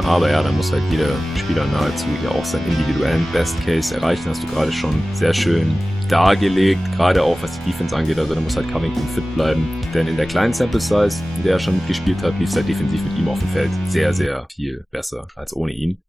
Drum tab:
CC |----------------|x-x-x-x-x-x-x-x-|x-x-x-x-x-x-x-x-|x-x-x-x-x-x-x-x-|
HH |o---o---o-------|----------------|----------------|----------------|
SD |--------o---o---|--------o----o--|--------o----o--|--------o----o--|
T2 |--------------o-|----------------|----------------|----------------|
FT |---------------o|----------------|----------------|----------------|
BD |o---o-o---------|o-----o-----o---|o-----o-----o---|o-----o-----o---|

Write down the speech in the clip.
Aber ja, da muss halt jeder Spieler nahezu hier auch seinen individuellen Best Case erreichen. Hast du gerade schon sehr schön dargelegt, gerade auch was die Defense angeht. Also da muss halt Covington fit bleiben. Denn in der kleinen Sample Size, in der er schon mitgespielt hat, lief es halt defensiv mit ihm auf dem Feld sehr, sehr viel besser als ohne ihn.